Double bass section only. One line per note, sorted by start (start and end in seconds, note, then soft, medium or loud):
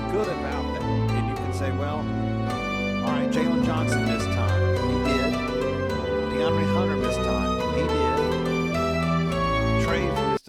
0.00 0.24 A1 medium
0.24 0.80 D2 medium
0.81 1.36 A1 medium
1.37 1.93 F#1 medium
1.94 2.49 A1 medium
2.50 3.07 G1 medium
3.07 3.62 D2 medium
3.64 4.20 A1 medium
4.20 4.77 F#1 medium
4.77 5.33 B1 medium
5.34 5.89 F#1 medium
5.90 6.46 D2 medium
6.46 7.03 G1 medium
7.04 7.60 B1 medium
7.60 8.16 D#2 medium
8.17 8.73 E1 medium
8.73 9.29 E2 medium
9.30 9.86 A1 loud
9.87 10.37 C#2 medium